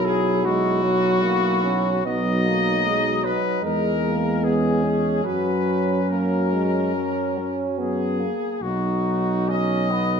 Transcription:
Already playing: tuba B1, trombone F#3, euphonium F#3, flugelhorn E4
0.06 trumpet section G#4
0.46 trombone G#3, trumpet section F#4
0.83 trombone F#3
1.23 trombone A#3
1.63 trombone C#4
2.04 tuba B1, euphonium F#3, trombone B3, flugelhorn D#4, trumpet section D#5
2.46 trombone A#3
2.86 trombone G#3
3.24 trombone F#3, trumpet section B4
3.62 tuba E2, trombone G#3, euphonium G#3, trumpet section A#4
4.04 trombone A#3
4.43 trombone B3, flugelhorn C#4, trumpet section G#4
4.83 trombone C#4
5.24 tuba F#2, euphonium F#3, trombone F#3, trumpet section B4
6.10 trombone A#3, trumpet section A#4
6.52 trombone G#3
6.95 trombone F#3
7.38 trombone C#4
7.78 trombone B3, trumpet section G#4
8.20 trombone A#3
8.61 tuba B1, euphonium F#3, flugelhorn D#4, trumpet section F#4
9.49 flugelhorn C#4, trumpet section D#5
9.91 flugelhorn B3

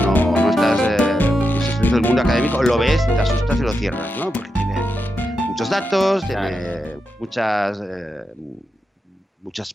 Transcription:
Already playing: upright bass B1, upright piano A3 A4, tenor saxophone F4
0.14 upright bass E2, tenor saxophone D#4, high conga, short guiro
0.35 upright piano G3 G4, tenor saxophone E4, high conga, short guiro
0.57 upright piano G3 G4, tenor saxophone D4, high conga, long guiro
0.78 tenor saxophone C4, high conga
0.98 upright piano A#3 A#4, tenor saxophone D4, high conga, short guiro
1.20 upright bass A1, tenor saxophone C#4, high conga, short guiro
1.40 upright piano G4 G5, high conga, long guiro
1.61 upright piano C#4 C#5, high conga
1.83 upright bass D2, high conga, short guiro
2.03 upright piano F4 F5, high conga, short guiro
2.24 upright bass D2, upright piano F3 C4 E4, high conga, long guiro
2.46 high conga
2.66 high conga, short guiro
2.77 upright piano A4
2.87 upright bass G1, upright piano C5, high conga, short guiro
2.98 upright piano E5
3.08 upright piano A3 A#3 F4 F5, high conga, long guiro
3.19 upright piano E5
3.30 upright piano D5, high conga
3.41 upright piano A#4
3.50 upright bass A1, high conga, short guiro
3.71 high conga, short guiro
3.92 upright piano G3 C#4 E4, high conga, long guiro
4.14 high conga
4.34 high conga, short guiro
4.55 upright bass G1, upright piano A5, high conga, short guiro
4.72 upright piano A3 A5
4.76 upright piano A#3 F4 A#5, high conga, long guiro
4.97 upright piano D5, high conga
5.17 upright bass D2, upright piano F5, high conga, short guiro
5.38 upright piano A5, high conga, short guiro
5.59 upright piano F3 C4 E4 G5, high conga, long guiro
5.80 upright piano F5, high conga
6.01 upright piano E5, high conga, short guiro
6.22 upright bass G1, upright piano G5, high conga, short guiro
6.42 upright piano A3 A#3 F4 F5, high conga, long guiro
6.64 upright piano E5, high conga
6.84 upright bass A1, upright piano D5, high conga, short guiro
7.06 upright piano C5, short guiro
7.26 upright piano G3 C#4 E4 C#5, high conga, long guiro
7.47 upright piano D5, high conga
7.68 upright piano E5, high conga, short guiro
7.89 upright bass G1, upright piano E5, high conga, short guiro
8.10 upright piano A3 A#3 F4, high conga, long guiro
8.32 high conga
8.52 upright bass G1, high conga, short guiro
8.73 high conga, short guiro

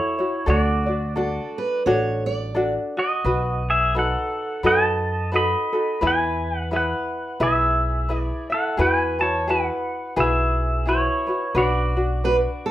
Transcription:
Already playing: ukulele E4 F#4 A4 C#5, pedal steel guitar E4 C#5
0.18 ukulele E4 F#4 C#5
0.46 upright bass D2, ukulele D4 F#4 A4 D5, pedal steel guitar D5
0.51 pedal steel guitar F#4
0.86 ukulele D4 F#4 D5
1.16 ukulele D4 F#4 A4 D5, steel-string acoustic guitar A4
1.58 steel-string acoustic guitar B4
1.86 upright bass A1, ukulele D4 F#4 A4, steel-string acoustic guitar C#5
2.26 steel-string acoustic guitar D5
2.55 ukulele D4 F#4 A4 D5
2.97 ukulele F#4, pedal steel guitar F#4 D#5
3.25 upright bass B1, ukulele F#4 B4
3.70 pedal steel guitar G#4 E5
3.95 ukulele D#4 F#4 A4 B4, pedal steel guitar A4
3.99 pedal steel guitar F#5
4.63 upright bass F#2, ukulele D#4 F#4 A4 B4, pedal steel guitar D#5 A5
5.32 ukulele D#4 F#4 A4 B4, pedal steel guitar D#5
5.36 pedal steel guitar B5
5.73 ukulele D#4 F#4 A4
6.01 upright bass E2, ukulele E4 G#4 B4 E5
6.07 pedal steel guitar B4 G#5
6.58 pedal steel guitar F#5
6.71 ukulele E4 G#4 B4 E5
6.76 pedal steel guitar B4 F#5
7.40 upright bass B1, ukulele E4 G#4 B4 E5, pedal steel guitar G#4 E5
8.09 ukulele E4 G#4 B4 E5
8.21 pedal steel guitar D5
8.50 ukulele E4 E5, pedal steel guitar F#5
8.54 pedal steel guitar A4
8.77 upright bass E2, ukulele E4 F#4 G#4 B4
8.81 pedal steel guitar B4 G#5
9.19 ukulele E4 F#4 B4, pedal steel guitar C#5 A5
9.48 ukulele E4 F#4 G#4 B4, pedal steel guitar B4 F#5
10.16 upright bass B1, ukulele E4 F#4 G#4 B4, pedal steel guitar E5
10.22 pedal steel guitar G#4
10.86 ukulele E4 F#4 G#4 B4, pedal steel guitar E4 C#5
11.27 ukulele E4 F#4 B4
11.55 upright bass B1, ukulele D4 F#4 B4, pedal steel guitar D5
11.59 pedal steel guitar F#4
11.97 ukulele D4 F#4
12.24 ukulele D4 F#4 B4, steel-string acoustic guitar B4
12.66 steel-string acoustic guitar A4

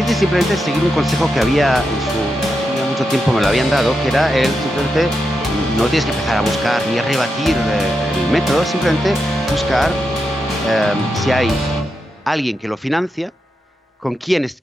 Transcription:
Already playing: picked electric bass D2, analog synth pad F4 D5 A5 C6, tine electric piano F4, clean electric guitar D5
0.06 overdriven electric guitar D3 F3 A3 D4 F4, ride
0.38 overdriven electric guitar D3 F3 A3 D4 F4, clean electric guitar C5, snare, ride
0.74 picked electric bass D2, overdriven electric guitar D3 F3 A3 D4 F4, ride
1.07 overdriven electric guitar D3 F3 A3 D4 F4, ride
1.38 picked electric bass C#2, overdriven electric guitar C#3 E3 A3 C#4 G4, tine electric piano G4, clean electric guitar A4, kick, ride
1.42 analog synth pad G4 E5 C#6
1.74 overdriven electric guitar C#3 E3 A3 C#4 G4, kick, ride
2.07 overdriven electric guitar C#3 E3 A3 C#4 G4, clean electric guitar D5, ride
2.39 overdriven electric guitar C#3, clean electric guitar C#5, snare, ride
2.43 overdriven electric guitar E3 A3 C#4 G4
2.76 overdriven electric guitar C#3 E3 A3 C#4 G4, ride
3.09 overdriven electric guitar C#3 E3 A3 C#4 G4, tine electric piano G4, ride
3.40 overdriven electric guitar D3 F3 A3 D4 F4, analog synth pad F4 D5 A5 C6, tine electric piano A4, clean electric guitar C#5, kick
3.44 picked electric bass D2, crash
3.51 clean electric guitar D5
3.76 overdriven electric guitar D3 F3 A3 D4 F4, ride
4.09 overdriven electric guitar D3 F3 A3 D4 F4, ride
4.41 overdriven electric guitar D3 A3 D4 F4, clean electric guitar C5, snare, ride
4.45 overdriven electric guitar F3
4.77 picked electric bass D2, overdriven electric guitar D3 F3 A3 D4 F4, ride
5.09 overdriven electric guitar D3 F3 A3 D4 F4, ride
5.41 overdriven electric guitar C#3 E3 A3 C#4 G4, analog synth pad G4 E5 C#6, tine electric piano G4, clean electric guitar A4, kick, ride
5.45 picked electric bass C#2
5.76 overdriven electric guitar C#3 E3 A3 C#4 G4, ride
6.08 overdriven electric guitar C#3 E3 A3 C#4 G4, clean electric guitar D5
6.12 ride
6.43 overdriven electric guitar C#3 E3 A3 C#4 G4, clean electric guitar C#5, snare, ride
6.78 overdriven electric guitar C#3 E3 A3 C#4 G4, ride
7.12 overdriven electric guitar C#3 E3 A3 C#4 G4, ride
7.45 picked electric bass D2, overdriven electric guitar D3 F3 A3 D4 F4, tine electric piano F4, analog synth pad F4 D5 C6, clean electric guitar D5, kick, ride
7.79 overdriven electric guitar D3 F3 A3 D4 F4, clean electric guitar D5, ride
8.11 overdriven electric guitar D3 F3 A3 D4 F4, clean electric guitar C5, ride
8.46 overdriven electric guitar D3 F3 A3 D4 F4, clean electric guitar C5, snare, ride
8.81 picked electric bass D2, overdriven electric guitar D3 F3 A3 D4 F4, ride
8.97 clean electric guitar A#4
9.13 overdriven electric guitar D3 F3 A3 D4 F4, clean electric guitar C5, ride
9.47 picked electric bass C#2, overdriven electric guitar C#3 E3 A3 C#4 G4, analog synth pad G4 E5 C#6, tine electric piano A4, clean electric guitar C#5, kick, ride
9.82 overdriven electric guitar C#3 E3 A3 C#4 G4, kick, ride
10.15 overdriven electric guitar C#3 E3 A3 C#4 G4, ride
10.49 overdriven electric guitar C#3 E3 A3 C#4 G4, snare
10.82 overdriven electric guitar C#3 E3 A3 C#4 G4, high tom
10.99 mid tom
11.15 overdriven electric guitar C#3 E3 A3 C#4 G4, tine electric piano G4, mid tom
11.48 picked electric bass D2, overdriven electric guitar D3 F3 A3 D4 F4 A4, analog synth pad C4 A4 D5 F5, tine electric piano F4, clean electric guitar D5, kick, crash

